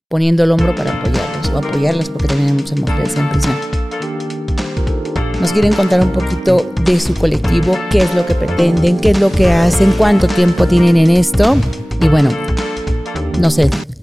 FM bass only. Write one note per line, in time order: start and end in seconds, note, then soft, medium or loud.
5.16 5.38 A#1 loud
5.63 5.71 C2 medium
6.01 6.38 C2 loud
6.48 6.56 C3 medium
6.77 6.85 C2 medium
7.06 7.14 C2 medium
7.16 7.30 G1 medium
7.34 7.42 A1 loud
7.44 7.66 A#1 loud
7.91 7.99 A#1 medium
8.30 8.37 F2 soft
8.48 8.56 F2 medium
8.58 8.73 D#3 loud
8.77 8.85 D#2 medium
9.05 9.13 D#2 medium
9.34 9.42 F1 medium
9.44 9.58 G1 medium
9.62 9.70 A1 medium
9.73 10.09 A#1 loud
10.20 10.28 A1 medium
10.48 10.52 C2 soft
10.59 10.81 C2 loud
11.16 11.23 A#1 soft
11.34 11.42 A#1 medium
11.62 11.70 C2 medium
11.91 11.99 A1 medium
12.01 12.16 A#1 loud
12.49 12.56 A#1 loud
12.77 12.81 A#1 soft
12.87 13.01 A#1 medium
13.15 13.30 D#2 loud
13.34 13.42 D#2 medium
13.63 13.71 D2 medium